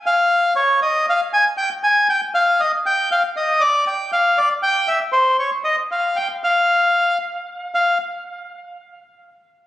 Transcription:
0.06 F5
0.56 C#5
0.82 D#5
1.10 F5
1.33 G#5
1.57 G5
1.84 G#5
2.09 G5
2.35 F5
2.60 D#5
2.86 G5
3.12 F5
3.37 D#5
3.61 D5
3.87 G5
4.13 F5
4.38 D5
4.63 G5
4.88 E5
5.12 C5
5.39 C#5
5.64 D#5
5.92 F5
6.16 G5
6.44 F5
7.75 F5

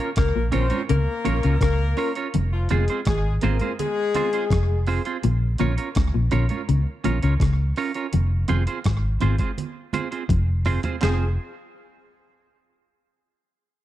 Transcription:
0.16 C#2 C#3 A#3 A#4, kick, cross-stick, closed hi-hat, high conga
0.36 A#1 A#2
0.52 A#1 A#2 C4 C#4 F4 A#4 C5 C#5, closed hi-hat, low conga
0.70 C#4 F4 A#4 C#5, closed hi-hat, high conga
0.89 C#2 C#3 A#3 A#4, closed hi-hat, low conga
1.25 A#1 A#2 C#4 F4 A#4 C#5, closed hi-hat, low conga
1.43 C#2 C#3 C#4 F4 A#4 C#5, closed hi-hat
1.60 C#2 C#3 A#3 A#4, kick, cross-stick, closed hi-hat
1.97 C#4 F4 A#4 C#5, open hi-hat
2.15 C#4 F4 A#4 C#5, closed hi-hat
2.34 F1 F2, closed hi-hat, low conga
2.52 F3 F4
2.69 F1 F2 G#3 C4 F4 G#4 C5, closed hi-hat, low conga
2.88 C4 F4 G#4 C5, closed hi-hat
3.05 G#1 G#2 G#3 G#4, kick, cross-stick, closed hi-hat, high conga
3.41 G#1 G#2 A#3 C4 F4 G#4 A#4 C5, closed hi-hat, low conga
3.60 C4 F4 G#4 C5, closed hi-hat, high conga
3.79 G#3 G#4, closed hi-hat, low conga
4.14 C4 F4 G#4 C5, closed hi-hat, low conga
4.33 C4 F4 G#4 C5, closed hi-hat
4.50 F1 F2, kick, cross-stick, closed hi-hat
4.87 C4 F4 G#4 C5, open hi-hat
5.05 C4 F4 G#4 C5, closed hi-hat
5.23 A#1 A#2, closed hi-hat, low conga
5.58 A#1 A#2 C#4 F4 A#4 C#5, closed hi-hat, low conga
5.77 C#4 F4 A#4 C#5, closed hi-hat
5.95 C#2 C#3, kick, cross-stick, closed hi-hat, high conga
6.14 A#1 A#2
6.31 A#1 A#2 C#4 F4 A#4 C#5, closed hi-hat, low conga
6.49 C#4 F4 A#4 C#5, closed hi-hat, high conga
6.69 C#2 C#3, closed hi-hat, low conga
7.04 A#1 A#2 C#4 F4 A#4 C#5, closed hi-hat, low conga
7.23 C#2 C#3 C#4 F4 A#4 C#5, closed hi-hat
7.40 C#2 C#3, kick, cross-stick, closed hi-hat
7.76 C#4 F4 A#4 C#5, open hi-hat
7.94 C#4 F4 A#4 C#5, closed hi-hat
8.13 F1 F2, closed hi-hat, low conga
8.48 F1 F2 C4 F4 G#4 C5, closed hi-hat, low conga
8.67 C4 F4 G#4 C5, closed hi-hat
8.84 G#1 G#2, kick, cross-stick, closed hi-hat, high conga
9.20 G#1 G#2 C4 F4 G#4 C5, closed hi-hat, high conga, low conga
9.38 C4 F4 G#4 C5, kick, closed hi-hat, high conga
9.58 closed hi-hat, low conga
9.93 C4 F4 G#4 C5, closed hi-hat, high conga, low conga
10.11 C4 F4 G#4 C5, closed hi-hat
10.29 F1 F2, kick, closed hi-hat, high tom, high conga
10.65 C4 F4 G#4 C5, mid tom, open hi-hat
10.83 C4 F4 G#4 C5, closed hi-hat, floor tom, high conga
11.01 F1 F3 C4 F4 G#4 C5, snare, clap, low conga

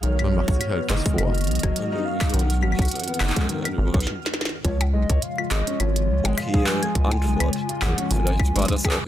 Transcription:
Already playing: G#3 F6
0.03 B1 D#3 B3 F#4 C#5, closed hi-hat
0.19 closed hi-hat, claves
0.32 G#1 F#3
0.48 B1 F#4, kick, closed hi-hat
0.61 closed hi-hat, claves
0.77 B3
0.90 F#1 D#4 D#5, clap, closed hi-hat
1.06 G#3, kick, closed hi-hat
1.18 F#1 D#3, closed hi-hat, claves
1.34 closed hi-hat
1.38 closed hi-hat
1.41 closed hi-hat
1.44 closed hi-hat
1.47 B1, closed hi-hat
1.51 closed hi-hat
1.55 closed hi-hat
1.59 closed hi-hat
1.63 F#1 F#3, kick, closed hi-hat, claves
1.76 closed hi-hat
1.92 D#4
2.05 F5
2.21 D#4, kick, clap, closed hi-hat, claves
2.30 closed hi-hat
2.34 B1 D#3 F#5, closed hi-hat
2.39 closed hi-hat
2.50 closed hi-hat
2.63 G#1 F#3, claves
2.72 claves
2.79 B1 F#4, kick, closed hi-hat, claves
2.82 closed hi-hat
2.85 closed hi-hat
2.88 closed hi-hat
2.91 closed hi-hat
2.95 closed hi-hat
3.00 closed hi-hat
3.04 closed hi-hat
3.08 B3, closed hi-hat
3.14 closed hi-hat
3.20 F#1 D#4, clap, closed hi-hat, claves
3.28 clap, closed hi-hat
3.36 G#3, kick, clap, closed hi-hat
3.49 D#3, closed hi-hat
3.65 closed hi-hat, claves
3.78 G#1
3.94 B1 B3, kick
4.00 closed hi-hat
4.07 snare
4.26 snare
4.34 snare
4.41 snare
4.45 snare
4.49 snare
4.65 C#2 C#3 F3 G#3 F4 C#5, kick, closed hi-hat
4.81 closed hi-hat, percussion blips, claves
4.93 B1 G#3 D#5
5.10 C#2 C#5, kick, closed hi-hat
5.22 F5, closed hi-hat
5.38 F4, claves
5.51 G#1 G#4 D#5, clap, closed hi-hat
5.67 C#4, closed hi-hat
5.80 G#1 F3 C#5, closed hi-hat, claves
5.96 closed hi-hat
6.09 C#2
6.25 G#1 G#3, closed hi-hat, percussion blips
6.38 F5, closed hi-hat, claves
6.54 G#4, kick
6.66 G#5, clap
6.83 G#4, closed hi-hat, claves
6.95 C#2 F3, kick, closed hi-hat
7.11 closed hi-hat, percussion blips
7.24 B1 G#3
7.40 C#2 C#5, closed hi-hat, claves
7.53 closed hi-hat
7.69 F4, closed hi-hat
7.82 G#1 G#4 F#5, clap, claves
7.98 C#4, closed hi-hat
8.11 G#1 F3 G#5, closed hi-hat
8.27 closed hi-hat
8.40 C#2, kick, claves
8.56 G#1 G#3, closed hi-hat
8.59 closed hi-hat
8.62 closed hi-hat
8.65 kick, closed hi-hat
8.68 closed hi-hat
8.76 closed hi-hat
8.80 closed hi-hat
8.85 G#4, kick, percussion blips, claves
8.91 clap

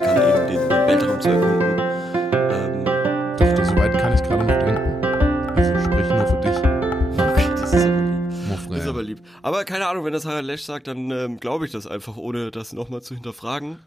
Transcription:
Already playing: F3 C4 F4 G4 C5
0.00 E5
0.16 C3 D5
0.34 A4 C5
0.53 C5
0.70 C4 G4 D5
0.88 D4
0.99 C5
1.07 C5
1.25 F3 A4
1.42 G4
1.60 C5
1.78 C4
2.14 F4
2.32 C3
2.50 A4
2.86 C4 G4
3.05 D4
3.41 F3, calabash thump, calabash click
3.58 G4
3.69 calabash click
3.77 C5, calabash thump
3.94 C4
4.04 calabash click
4.13 calabash thump
4.30 F4
4.41 calabash click
4.49 C3, calabash thump, calabash click
4.67 A4
4.76 calabash click
4.85 calabash thump
5.03 C4 G4
5.14 calabash click
5.20 D4, calabash thump, calabash click
5.49 calabash click
5.57 F3, calabash thump
5.75 G4, calabash click
5.85 calabash click
5.92 C5, calabash thump
6.10 C4
6.20 calabash click
6.29 calabash thump, calabash click
6.45 F4
6.56 calabash click
6.64 C3, calabash thump, calabash click
6.82 A4
6.92 calabash click
7.00 calabash thump
7.18 C4 G4
7.28 calabash click
7.37 D4, calabash thump, calabash click
7.46 calabash click
7.63 calabash click
7.72 F3, calabash thump
7.77 F4 F5

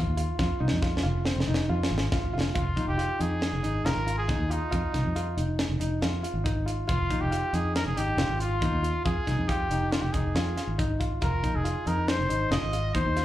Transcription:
Already playing: F4
0.07 D#2
0.17 F4, closed hi-hat
0.39 F2 F4, kick, snare
0.60 C2 D#4
0.68 F2, snare
0.82 F4, kick, snare
0.97 snare
1.03 F1 F4
1.25 C4, snare
1.36 F1
1.40 snare
1.47 F1 D#4
1.54 snare
1.69 F2 F4
1.83 snare
1.91 G#1
1.98 snare
2.12 G1 F4, kick, snare
2.33 F1 F4
2.41 snare
2.55 F1 F4, kick, closed hi-hat
2.76 A#1 D#4, kick, closed hi-hat
2.88 F1 G4
2.98 F4, closed hi-hat
3.19 F2 D#4 G#4, closed hi-hat
3.42 snare, closed hi-hat
3.53 F1
3.63 G#1 D#4, closed hi-hat
3.85 F1 F4 A#4, snare, closed hi-hat
3.96 G#1
4.07 F4, closed hi-hat
4.18 G#4
4.28 F2 D#4, kick, snare, closed hi-hat
4.38 D#2
4.50 D#4 F4, closed hi-hat
4.71 F2 F4, kick, closed hi-hat
4.93 C2 D#4, kick, snare, closed hi-hat
5.05 F2
5.16 F4, closed hi-hat
5.37 F1 D#4, closed hi-hat
5.59 snare, closed hi-hat
5.69 F1
5.80 F1 D#4, closed hi-hat
6.02 F2 F4, snare, closed hi-hat
6.23 F4, closed hi-hat
6.34 G#1
6.44 D#4, kick, closed hi-hat
6.66 F4, closed hi-hat
6.88 F1 F4, kick, closed hi-hat
7.10 A#1 D#4, kick, closed hi-hat
7.21 F1 G4
7.31 F4, closed hi-hat
7.53 F2 D#4 G#4, closed hi-hat
7.75 A#4, snare, closed hi-hat
7.86 F1 G#4
7.96 G#1 D#4 G4, closed hi-hat
8.17 F1 F4, snare, closed hi-hat
8.29 G#1
8.40 F4, closed hi-hat
8.61 F2 D#4, kick, closed hi-hat
8.72 D#2
8.83 F4, closed hi-hat
9.05 F2 F4 G#4, kick, closed hi-hat
9.27 C2 D#4, kick, snare, closed hi-hat
9.38 F2
9.48 F4 G4, kick, closed hi-hat
9.70 F1 D#4, closed hi-hat
9.92 F4, snare, closed hi-hat
10.02 F1 G4
10.12 F1 D#4 G#4, kick, closed hi-hat
10.35 F2 F4, snare, closed hi-hat
10.57 F4, snare, closed hi-hat
10.67 G#1
10.78 D#4, kick, closed hi-hat
11.00 F4, kick, closed hi-hat
11.22 F1 F4 A#4, kick, closed hi-hat
11.43 A#1 D#4, kick, closed hi-hat
11.54 F1 G#4
11.64 F4, closed hi-hat
11.86 F2 D#4 A#4, closed hi-hat
12.08 C5, snare, closed hi-hat
12.19 F1
12.29 G#1 D#4, closed hi-hat
12.51 F1 F4 D#5, snare, closed hi-hat
12.62 G#1
12.73 F4, closed hi-hat
12.94 F2 D#4 C5, kick, closed hi-hat
13.05 D#2
13.16 F4, snare, closed hi-hat

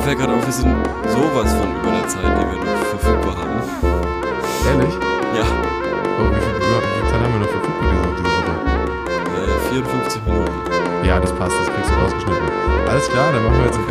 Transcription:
Already playing: F4 A4
0.03 davul high
0.13 F#4
0.17 A#4
0.22 C#2 A#3 F#4 A4, davul high
0.35 davul high
0.43 C#4 F4, davul high
0.53 davul high
0.61 F1 A3 C4 F4, davul low
0.74 D#4 F#4, davul high
0.85 davul high
0.93 F#4 A#4
1.02 C2 A3 F4 A4 C5, davul high
1.13 F#4 A#4, davul high
1.21 A4 C5, davul high
1.33 davul high
1.42 F1 A3 F4 A4, davul low
1.51 F4 A4, davul high
1.63 davul high
1.74 F#4 A#4
1.82 C2 A3 F4 A4, davul high
2.04 C#4 F4, davul high
2.14 davul high
2.23 F1 G#3 C#4 F4, davul low
2.34 D#4 F#4, davul high
2.42 davul high
2.54 F#4 A#4
2.62 G#1 G#3 F4 G#4 C5, davul high
2.74 F#4 A#4, davul high
2.82 G#4 C5, davul high
2.94 davul high
3.02 F1 A3 F4 A4 C5, davul low
3.15 F4 A4
3.23 davul high
3.33 F4 A4, davul high
3.42 C2 A3 C4 F4 F#4, davul high
3.66 C#4 F4
3.72 davul high
3.82 F2 F4 A4, davul low
3.92 F#4 A#4, davul high
4.02 F4 A4, davul high
4.14 davul high
4.22 C2 A4 C5, davul high
4.32 F#4 A#4
4.42 F4 A4, davul high
4.54 davul high
4.61 F#2 F#4 A#4, davul low
4.72 F4 A4, davul high
4.82 davul high
4.91 F#4 A#4, davul high
4.99 A#4, davul high
5.03 C#2 F#4
5.20 D#4 F#4, davul high
5.35 davul high
5.39 A#1 A4
5.44 F4, davul low
5.51 F#4 A#4
5.55 davul high
5.62 F4 A4, davul high
5.75 davul high
5.81 G1 F4 C5, davul high
5.92 F#4 A#4
6.01 F4 A4, davul high
6.15 davul high
6.20 F#1 F#4 A#4, davul low
6.31 A#4 C#5, davul high
6.40 A4 C5, davul high
6.47 A4 A#4 C#5
6.52 C5, davul high
6.59 A1 F#4 C5
6.64 davul high
6.79 F#1 A#4 C#5
6.84 davul high
6.95 davul high
7.00 F4 A4, davul low
7.04 F1
7.10 F#4 A#4
7.16 davul high
7.20 F4 A4
7.25 davul high
7.35 davul high
7.40 F1 A4 C5, davul high
7.52 F#4 A#4
7.61 F4 A4, davul high
7.76 davul high
7.80 F#4 A#4
7.85 F#1, davul low
7.91 F4 A4
7.96 davul high
8.04 davul high
8.12 F#4 A#4, davul high
8.23 A1 F#4 A#4, davul high
8.42 D#4 F#4
8.46 F4, davul high
8.51 D#4 A4
8.56 F#4, davul high
8.61 A#1 C#4 F#4
8.67 davul low
8.72 F4
8.76 A4, davul high
8.81 F#4
8.87 A#4, davul high
8.98 davul high
9.02 F2 F4 C5
9.06 davul high
9.13 F#4 A4
9.18 F#4 A#4
9.23 F4 C5, davul high
9.28 A4
9.36 A#4, davul high
9.40 C#5
9.45 F1 A4 C5, davul low
9.55 F#4, davul high
9.59 A#4
9.66 davul high
9.75 F4 A4, davul high
9.84 C2 F4 A4, davul high
9.97 davul high
10.06 davul high
10.26 F2 F4 A4, davul low
10.38 F#4 A#4, davul high
10.47 F4 A4, davul high
10.58 davul high
10.66 F2 A4 C5, davul high
10.78 F#4 A#4
10.86 F4 A4, davul high
10.97 davul high
11.05 F#2 F#4, davul low
11.09 A#4
11.17 F4 A4, davul high
11.26 davul high
11.37 F#4 A#4, davul high
11.46 C#2 F#4 A#4, davul high
11.67 D#4 F#4, davul high
11.78 davul high
11.88 A#1 F4 A4, davul low
11.97 F#4 A#4, davul high
12.08 F4 A4, davul high
12.19 davul high
12.27 G1 F4 C5, davul high
12.40 F#4 A#4
12.48 F4 A4, davul high
12.58 davul high
12.67 F#1 F#4 A#4, davul low
12.79 A#4 C#5, davul high
12.87 A4 C5, davul high
13.00 davul high
13.08 A1 F#4 C5, davul high
13.18 davul high
13.27 F#1 A#4 C#5
13.48 F1 F4 A4, davul low
13.59 F#4 A#4, davul high
13.68 F4 A4, davul high
13.79 davul high

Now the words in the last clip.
fällt gerade auf, wir sind sowas von über der Zeit, die wir noch verfügbar haben. Ehrlich? Ja, Oh, wie viel, wie viel Zeit haben wir noch verfügbar diese, diese Woche? äh, 54 Minuten. Ja, das passt, das kriegst du rausgeschnitten. Alles klar, dann machen wir jetzt an Okay.